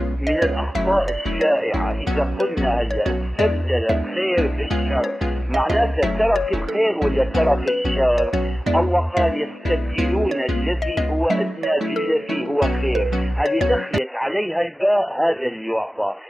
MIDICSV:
0, 0, Header, 1, 4, 480
1, 0, Start_track
1, 0, Key_signature, 2, "minor"
1, 0, Tempo, 659341
1, 1507, Time_signature, 4, 2, 24, 8
1, 10178, End_track
2, 0, Start_track
2, 0, Title_t, "Synth pluck"
2, 0, Program_c, 0, 84
2, 195, Note_on_c, 0, 75, 81
2, 280, Note_off_c, 0, 75, 0
2, 308, Note_on_c, 0, 73, 91
2, 404, Note_off_c, 0, 73, 0
2, 548, Note_on_c, 0, 76, 81
2, 645, Note_off_c, 0, 76, 0
2, 786, Note_on_c, 0, 74, 82
2, 884, Note_off_c, 0, 74, 0
2, 1027, Note_on_c, 0, 73, 76
2, 1372, Note_off_c, 0, 73, 0
2, 1748, Note_on_c, 0, 71, 77
2, 1844, Note_off_c, 0, 71, 0
2, 2115, Note_on_c, 0, 73, 78
2, 2201, Note_off_c, 0, 73, 0
2, 2227, Note_on_c, 0, 73, 88
2, 2324, Note_off_c, 0, 73, 0
2, 2466, Note_on_c, 0, 74, 83
2, 2564, Note_off_c, 0, 74, 0
2, 2834, Note_on_c, 0, 76, 76
2, 2920, Note_off_c, 0, 76, 0
2, 3667, Note_on_c, 0, 73, 74
2, 3764, Note_off_c, 0, 73, 0
2, 4034, Note_on_c, 0, 75, 82
2, 4120, Note_off_c, 0, 75, 0
2, 4146, Note_on_c, 0, 75, 90
2, 4244, Note_off_c, 0, 75, 0
2, 4387, Note_on_c, 0, 76, 83
2, 4484, Note_off_c, 0, 76, 0
2, 4627, Note_on_c, 0, 73, 86
2, 4724, Note_off_c, 0, 73, 0
2, 4867, Note_on_c, 0, 69, 76
2, 5212, Note_off_c, 0, 69, 0
2, 5588, Note_on_c, 0, 71, 79
2, 5685, Note_off_c, 0, 71, 0
2, 5955, Note_on_c, 0, 73, 83
2, 6041, Note_off_c, 0, 73, 0
2, 6068, Note_on_c, 0, 73, 88
2, 6165, Note_off_c, 0, 73, 0
2, 6308, Note_on_c, 0, 74, 80
2, 6405, Note_off_c, 0, 74, 0
2, 6674, Note_on_c, 0, 76, 80
2, 6760, Note_off_c, 0, 76, 0
2, 7507, Note_on_c, 0, 73, 76
2, 7604, Note_off_c, 0, 73, 0
2, 7876, Note_on_c, 0, 75, 85
2, 7962, Note_off_c, 0, 75, 0
2, 7988, Note_on_c, 0, 75, 87
2, 8085, Note_off_c, 0, 75, 0
2, 8228, Note_on_c, 0, 76, 83
2, 8325, Note_off_c, 0, 76, 0
2, 8469, Note_on_c, 0, 73, 81
2, 8565, Note_off_c, 0, 73, 0
2, 8707, Note_on_c, 0, 69, 78
2, 9052, Note_off_c, 0, 69, 0
2, 9428, Note_on_c, 0, 71, 78
2, 9525, Note_off_c, 0, 71, 0
2, 9796, Note_on_c, 0, 73, 83
2, 9882, Note_off_c, 0, 73, 0
2, 9908, Note_on_c, 0, 73, 86
2, 10005, Note_off_c, 0, 73, 0
2, 10148, Note_on_c, 0, 74, 85
2, 10178, Note_off_c, 0, 74, 0
2, 10178, End_track
3, 0, Start_track
3, 0, Title_t, "Synth stab"
3, 0, Program_c, 1, 62
3, 0, Note_on_c, 1, 56, 82
3, 0, Note_on_c, 1, 59, 75
3, 0, Note_on_c, 1, 61, 73
3, 0, Note_on_c, 1, 65, 86
3, 97, Note_off_c, 1, 56, 0
3, 97, Note_off_c, 1, 59, 0
3, 98, Note_off_c, 1, 61, 0
3, 98, Note_off_c, 1, 65, 0
3, 303, Note_on_c, 1, 56, 79
3, 304, Note_on_c, 1, 59, 73
3, 306, Note_on_c, 1, 61, 75
3, 307, Note_on_c, 1, 65, 85
3, 459, Note_off_c, 1, 56, 0
3, 460, Note_off_c, 1, 59, 0
3, 461, Note_off_c, 1, 61, 0
3, 461, Note_off_c, 1, 65, 0
3, 544, Note_on_c, 1, 54, 92
3, 545, Note_on_c, 1, 57, 85
3, 547, Note_on_c, 1, 61, 88
3, 548, Note_on_c, 1, 64, 104
3, 700, Note_off_c, 1, 54, 0
3, 701, Note_off_c, 1, 57, 0
3, 702, Note_off_c, 1, 61, 0
3, 702, Note_off_c, 1, 64, 0
3, 911, Note_on_c, 1, 54, 77
3, 913, Note_on_c, 1, 57, 67
3, 914, Note_on_c, 1, 61, 69
3, 916, Note_on_c, 1, 64, 80
3, 1238, Note_off_c, 1, 54, 0
3, 1239, Note_off_c, 1, 57, 0
3, 1240, Note_off_c, 1, 61, 0
3, 1241, Note_off_c, 1, 64, 0
3, 1263, Note_on_c, 1, 54, 77
3, 1264, Note_on_c, 1, 57, 67
3, 1265, Note_on_c, 1, 61, 67
3, 1267, Note_on_c, 1, 64, 80
3, 1487, Note_off_c, 1, 54, 0
3, 1487, Note_off_c, 1, 57, 0
3, 1488, Note_off_c, 1, 61, 0
3, 1489, Note_off_c, 1, 64, 0
3, 1503, Note_on_c, 1, 54, 92
3, 1506, Note_on_c, 1, 59, 84
3, 1507, Note_on_c, 1, 61, 89
3, 1508, Note_on_c, 1, 66, 106
3, 1842, Note_off_c, 1, 54, 0
3, 1843, Note_off_c, 1, 59, 0
3, 1844, Note_off_c, 1, 61, 0
3, 1844, Note_off_c, 1, 66, 0
3, 1870, Note_on_c, 1, 54, 83
3, 1871, Note_on_c, 1, 59, 73
3, 1872, Note_on_c, 1, 61, 75
3, 1875, Note_on_c, 1, 66, 85
3, 2016, Note_off_c, 1, 54, 0
3, 2016, Note_off_c, 1, 59, 0
3, 2017, Note_off_c, 1, 61, 0
3, 2018, Note_off_c, 1, 66, 0
3, 2223, Note_on_c, 1, 54, 81
3, 2225, Note_on_c, 1, 59, 72
3, 2226, Note_on_c, 1, 61, 71
3, 2227, Note_on_c, 1, 66, 85
3, 2379, Note_off_c, 1, 54, 0
3, 2380, Note_off_c, 1, 59, 0
3, 2381, Note_off_c, 1, 61, 0
3, 2382, Note_off_c, 1, 66, 0
3, 2465, Note_on_c, 1, 56, 97
3, 2466, Note_on_c, 1, 59, 82
3, 2467, Note_on_c, 1, 62, 83
3, 2469, Note_on_c, 1, 64, 103
3, 2620, Note_off_c, 1, 56, 0
3, 2621, Note_off_c, 1, 59, 0
3, 2621, Note_off_c, 1, 62, 0
3, 2623, Note_off_c, 1, 64, 0
3, 2831, Note_on_c, 1, 56, 71
3, 2832, Note_on_c, 1, 59, 71
3, 2833, Note_on_c, 1, 62, 67
3, 2836, Note_on_c, 1, 64, 81
3, 3158, Note_off_c, 1, 56, 0
3, 3158, Note_off_c, 1, 59, 0
3, 3159, Note_off_c, 1, 62, 0
3, 3161, Note_off_c, 1, 64, 0
3, 3183, Note_on_c, 1, 56, 73
3, 3185, Note_on_c, 1, 59, 69
3, 3186, Note_on_c, 1, 62, 72
3, 3188, Note_on_c, 1, 64, 87
3, 3407, Note_off_c, 1, 56, 0
3, 3408, Note_off_c, 1, 59, 0
3, 3408, Note_off_c, 1, 62, 0
3, 3410, Note_off_c, 1, 64, 0
3, 3424, Note_on_c, 1, 56, 95
3, 3426, Note_on_c, 1, 59, 87
3, 3427, Note_on_c, 1, 61, 87
3, 3429, Note_on_c, 1, 65, 103
3, 3762, Note_off_c, 1, 56, 0
3, 3763, Note_off_c, 1, 59, 0
3, 3764, Note_off_c, 1, 61, 0
3, 3764, Note_off_c, 1, 65, 0
3, 3792, Note_on_c, 1, 56, 85
3, 3794, Note_on_c, 1, 59, 74
3, 3794, Note_on_c, 1, 61, 75
3, 3797, Note_on_c, 1, 65, 94
3, 3937, Note_off_c, 1, 56, 0
3, 3938, Note_off_c, 1, 59, 0
3, 3938, Note_off_c, 1, 61, 0
3, 3939, Note_off_c, 1, 65, 0
3, 4145, Note_on_c, 1, 56, 76
3, 4146, Note_on_c, 1, 59, 73
3, 4148, Note_on_c, 1, 61, 74
3, 4149, Note_on_c, 1, 65, 88
3, 4300, Note_off_c, 1, 56, 0
3, 4301, Note_off_c, 1, 59, 0
3, 4302, Note_off_c, 1, 61, 0
3, 4302, Note_off_c, 1, 65, 0
3, 4386, Note_on_c, 1, 54, 94
3, 4388, Note_on_c, 1, 57, 85
3, 4389, Note_on_c, 1, 61, 85
3, 4391, Note_on_c, 1, 64, 104
3, 4541, Note_off_c, 1, 54, 0
3, 4542, Note_off_c, 1, 57, 0
3, 4542, Note_off_c, 1, 61, 0
3, 4543, Note_off_c, 1, 64, 0
3, 4752, Note_on_c, 1, 54, 74
3, 4753, Note_on_c, 1, 57, 68
3, 4755, Note_on_c, 1, 61, 72
3, 4756, Note_on_c, 1, 64, 84
3, 5078, Note_off_c, 1, 54, 0
3, 5079, Note_off_c, 1, 57, 0
3, 5080, Note_off_c, 1, 61, 0
3, 5081, Note_off_c, 1, 64, 0
3, 5104, Note_on_c, 1, 54, 73
3, 5106, Note_on_c, 1, 57, 69
3, 5108, Note_on_c, 1, 61, 71
3, 5109, Note_on_c, 1, 64, 86
3, 5327, Note_off_c, 1, 54, 0
3, 5328, Note_off_c, 1, 57, 0
3, 5329, Note_off_c, 1, 61, 0
3, 5330, Note_off_c, 1, 64, 0
3, 5345, Note_on_c, 1, 54, 97
3, 5346, Note_on_c, 1, 59, 84
3, 5347, Note_on_c, 1, 61, 85
3, 5349, Note_on_c, 1, 66, 108
3, 5683, Note_off_c, 1, 54, 0
3, 5683, Note_off_c, 1, 59, 0
3, 5684, Note_off_c, 1, 61, 0
3, 5685, Note_off_c, 1, 66, 0
3, 5711, Note_on_c, 1, 54, 85
3, 5713, Note_on_c, 1, 59, 73
3, 5715, Note_on_c, 1, 61, 76
3, 5716, Note_on_c, 1, 66, 88
3, 5856, Note_off_c, 1, 54, 0
3, 5857, Note_off_c, 1, 59, 0
3, 5858, Note_off_c, 1, 61, 0
3, 5859, Note_off_c, 1, 66, 0
3, 6063, Note_on_c, 1, 54, 80
3, 6064, Note_on_c, 1, 59, 72
3, 6066, Note_on_c, 1, 61, 70
3, 6067, Note_on_c, 1, 66, 85
3, 6219, Note_off_c, 1, 54, 0
3, 6220, Note_off_c, 1, 59, 0
3, 6221, Note_off_c, 1, 61, 0
3, 6222, Note_off_c, 1, 66, 0
3, 6305, Note_on_c, 1, 56, 90
3, 6306, Note_on_c, 1, 59, 85
3, 6308, Note_on_c, 1, 62, 88
3, 6309, Note_on_c, 1, 64, 100
3, 6460, Note_off_c, 1, 56, 0
3, 6461, Note_off_c, 1, 59, 0
3, 6462, Note_off_c, 1, 62, 0
3, 6463, Note_off_c, 1, 64, 0
3, 6673, Note_on_c, 1, 56, 74
3, 6674, Note_on_c, 1, 59, 69
3, 6675, Note_on_c, 1, 62, 70
3, 6677, Note_on_c, 1, 64, 78
3, 6999, Note_off_c, 1, 56, 0
3, 6999, Note_off_c, 1, 59, 0
3, 7000, Note_off_c, 1, 62, 0
3, 7001, Note_off_c, 1, 64, 0
3, 7025, Note_on_c, 1, 56, 74
3, 7026, Note_on_c, 1, 59, 71
3, 7028, Note_on_c, 1, 62, 69
3, 7030, Note_on_c, 1, 64, 85
3, 7248, Note_off_c, 1, 56, 0
3, 7248, Note_off_c, 1, 59, 0
3, 7249, Note_off_c, 1, 62, 0
3, 7250, Note_off_c, 1, 64, 0
3, 7265, Note_on_c, 1, 56, 91
3, 7266, Note_on_c, 1, 59, 85
3, 7268, Note_on_c, 1, 61, 89
3, 7269, Note_on_c, 1, 65, 110
3, 7602, Note_off_c, 1, 56, 0
3, 7603, Note_off_c, 1, 59, 0
3, 7604, Note_off_c, 1, 61, 0
3, 7605, Note_off_c, 1, 65, 0
3, 7632, Note_on_c, 1, 56, 83
3, 7634, Note_on_c, 1, 59, 74
3, 7635, Note_on_c, 1, 61, 78
3, 7636, Note_on_c, 1, 65, 88
3, 7777, Note_off_c, 1, 56, 0
3, 7778, Note_off_c, 1, 59, 0
3, 7778, Note_off_c, 1, 61, 0
3, 7779, Note_off_c, 1, 65, 0
3, 7986, Note_on_c, 1, 56, 78
3, 7988, Note_on_c, 1, 59, 73
3, 7988, Note_on_c, 1, 61, 68
3, 7990, Note_on_c, 1, 65, 83
3, 8141, Note_off_c, 1, 56, 0
3, 8142, Note_off_c, 1, 59, 0
3, 8142, Note_off_c, 1, 61, 0
3, 8143, Note_off_c, 1, 65, 0
3, 8224, Note_on_c, 1, 54, 95
3, 8226, Note_on_c, 1, 57, 85
3, 8228, Note_on_c, 1, 61, 82
3, 8230, Note_on_c, 1, 64, 101
3, 8380, Note_off_c, 1, 54, 0
3, 8381, Note_off_c, 1, 57, 0
3, 8382, Note_off_c, 1, 61, 0
3, 8383, Note_off_c, 1, 64, 0
3, 8594, Note_on_c, 1, 54, 77
3, 8595, Note_on_c, 1, 57, 68
3, 8597, Note_on_c, 1, 61, 68
3, 8598, Note_on_c, 1, 64, 85
3, 8920, Note_off_c, 1, 54, 0
3, 8920, Note_off_c, 1, 57, 0
3, 8921, Note_off_c, 1, 61, 0
3, 8922, Note_off_c, 1, 64, 0
3, 8945, Note_on_c, 1, 54, 78
3, 8947, Note_on_c, 1, 57, 68
3, 8949, Note_on_c, 1, 61, 71
3, 8950, Note_on_c, 1, 64, 84
3, 9168, Note_off_c, 1, 54, 0
3, 9169, Note_off_c, 1, 57, 0
3, 9170, Note_off_c, 1, 61, 0
3, 9170, Note_off_c, 1, 64, 0
3, 9186, Note_on_c, 1, 54, 95
3, 9186, Note_on_c, 1, 59, 93
3, 9188, Note_on_c, 1, 61, 87
3, 9190, Note_on_c, 1, 66, 106
3, 9523, Note_off_c, 1, 54, 0
3, 9523, Note_off_c, 1, 59, 0
3, 9524, Note_off_c, 1, 61, 0
3, 9525, Note_off_c, 1, 66, 0
3, 9553, Note_on_c, 1, 54, 86
3, 9555, Note_on_c, 1, 59, 74
3, 9556, Note_on_c, 1, 61, 77
3, 9557, Note_on_c, 1, 66, 92
3, 9697, Note_off_c, 1, 54, 0
3, 9698, Note_off_c, 1, 59, 0
3, 9699, Note_off_c, 1, 61, 0
3, 9699, Note_off_c, 1, 66, 0
3, 9905, Note_on_c, 1, 54, 82
3, 9905, Note_on_c, 1, 59, 76
3, 9907, Note_on_c, 1, 61, 76
3, 9908, Note_on_c, 1, 66, 87
3, 10060, Note_off_c, 1, 54, 0
3, 10061, Note_off_c, 1, 59, 0
3, 10061, Note_off_c, 1, 61, 0
3, 10062, Note_off_c, 1, 66, 0
3, 10143, Note_on_c, 1, 56, 92
3, 10145, Note_on_c, 1, 59, 86
3, 10147, Note_on_c, 1, 62, 88
3, 10148, Note_on_c, 1, 64, 103
3, 10178, Note_off_c, 1, 56, 0
3, 10178, Note_off_c, 1, 59, 0
3, 10178, Note_off_c, 1, 62, 0
3, 10178, Note_off_c, 1, 64, 0
3, 10178, End_track
4, 0, Start_track
4, 0, Title_t, "Sub bass"
4, 0, Program_c, 2, 38
4, 0, Note_on_c, 2, 35, 86
4, 248, Note_off_c, 2, 35, 0
4, 307, Note_on_c, 2, 37, 91
4, 507, Note_off_c, 2, 37, 0
4, 548, Note_on_c, 2, 30, 103
4, 854, Note_off_c, 2, 30, 0
4, 914, Note_on_c, 2, 28, 93
4, 1008, Note_off_c, 2, 28, 0
4, 1267, Note_on_c, 2, 33, 85
4, 1467, Note_off_c, 2, 33, 0
4, 1507, Note_on_c, 2, 35, 105
4, 1707, Note_off_c, 2, 35, 0
4, 1874, Note_on_c, 2, 33, 85
4, 2168, Note_off_c, 2, 33, 0
4, 2227, Note_on_c, 2, 35, 94
4, 2427, Note_off_c, 2, 35, 0
4, 2467, Note_on_c, 2, 40, 108
4, 2773, Note_off_c, 2, 40, 0
4, 2834, Note_on_c, 2, 38, 96
4, 2928, Note_off_c, 2, 38, 0
4, 3186, Note_on_c, 2, 35, 91
4, 3386, Note_off_c, 2, 35, 0
4, 3427, Note_on_c, 2, 37, 106
4, 3627, Note_off_c, 2, 37, 0
4, 3794, Note_on_c, 2, 35, 87
4, 4088, Note_off_c, 2, 35, 0
4, 4147, Note_on_c, 2, 37, 90
4, 4347, Note_off_c, 2, 37, 0
4, 4387, Note_on_c, 2, 30, 107
4, 4693, Note_off_c, 2, 30, 0
4, 4755, Note_on_c, 2, 28, 99
4, 4849, Note_off_c, 2, 28, 0
4, 5108, Note_on_c, 2, 33, 89
4, 5308, Note_off_c, 2, 33, 0
4, 5346, Note_on_c, 2, 35, 106
4, 5547, Note_off_c, 2, 35, 0
4, 5713, Note_on_c, 2, 33, 88
4, 6007, Note_off_c, 2, 33, 0
4, 6066, Note_on_c, 2, 35, 96
4, 6267, Note_off_c, 2, 35, 0
4, 6306, Note_on_c, 2, 40, 113
4, 6612, Note_off_c, 2, 40, 0
4, 6675, Note_on_c, 2, 38, 92
4, 6768, Note_off_c, 2, 38, 0
4, 7027, Note_on_c, 2, 35, 94
4, 7227, Note_off_c, 2, 35, 0
4, 7267, Note_on_c, 2, 37, 107
4, 7467, Note_off_c, 2, 37, 0
4, 7634, Note_on_c, 2, 35, 87
4, 7928, Note_off_c, 2, 35, 0
4, 7987, Note_on_c, 2, 37, 94
4, 8187, Note_off_c, 2, 37, 0
4, 9186, Note_on_c, 2, 35, 118
4, 9765, Note_off_c, 2, 35, 0
4, 9907, Note_on_c, 2, 37, 90
4, 10013, Note_off_c, 2, 37, 0
4, 10147, Note_on_c, 2, 40, 100
4, 10178, Note_off_c, 2, 40, 0
4, 10178, End_track
0, 0, End_of_file